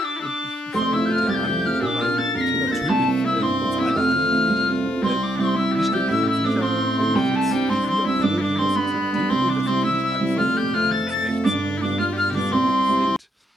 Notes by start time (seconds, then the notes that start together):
0.02 D4 D6
0.16 D4 E4
0.21 D6 E6
0.73 F1 F2 C4 C6
0.92 A3 C4 E4 F4 E6
1.05 G6
1.10 A3 C4 F4 F6
1.27 C2 G4 A6
1.34 G6
1.44 A3 C4 F4 G4 A4
1.64 A3 C4 F4 F6
1.81 A#1 A#2 D4 E6
1.86 D6
2.00 A#3 D4 F4 F6
2.17 A#3 D4 F4 A4 A6
2.34 F2 A#4 C7
2.41 A#6
2.54 A#3 D4 F4
2.68 A#3 D4 F4 A4 C5
2.72 A6
2.88 C2 C3 A3 A5
3.07 A#3 C4 E4
3.24 A#3 C4 E4 E6
3.41 G2 C4 C6
3.61 A#3 C4 E4
3.78 A#3 C4 E4 E6
3.90 G4
3.95 F1 F2 F4 F6
4.14 A3 C4 F4
4.31 A3 C4 F4
4.48 C2
4.68 A3 C4 F4
4.85 A3 C4 F4
5.02 C2 C4 C6
5.23 D6
5.36 G3 C4 D4 E4
5.40 C6
5.55 G3 C4 E4 E6
5.72 E4 G4
5.77 E6
5.89 G3 C4 G4 A4
5.93 E4 G6
6.08 A1 A2 E4 E6
6.24 G4
6.28 E4 E6
6.44 A3 C4 D4 E4 D6
6.61 A3 C4 E4 C6
6.98 A3 C4 E4 C6
7.14 C2 C3 G3 G5
7.35 A3 A5
7.51 G3 C4 D4 G5
7.69 G3 C4 D4 C6
7.85 C4 D4 C6
8.05 G3 C4 D4 E4 E6
8.21 G1 G2 D4 D6
8.38 D4 E4
8.43 D6
8.55 G3 B3 C4 E4 C6
8.59 D4
8.76 G3 B3 D4 B5
9.12 G3 B3 D4 B5
9.29 C2 C3 C4 C6
9.49 D4 D6
9.66 G3 C4 E4 C6
9.83 G3 C4 E4 E6
10.03 E6
10.20 G3 C4 E4
10.37 F1 F2 F4 F6
10.57 G4 G6
10.74 A3 C4 F4 F6
10.91 A3 C4 F4 A4 A6
11.07 A4 B4 A6
11.27 A3 C4 F4
11.44 G1 G2 D4 D6
11.77 D4 E4
11.81 G3 B3 F4 D6
11.98 G3 B3 F4 F6
12.13 F4 G4
12.17 F6
12.30 G4
12.34 G3 B3 D4 F4 D6
12.52 C2 C3 C4 C6
12.88 G3 C4 E4
13.05 G3 C4 E4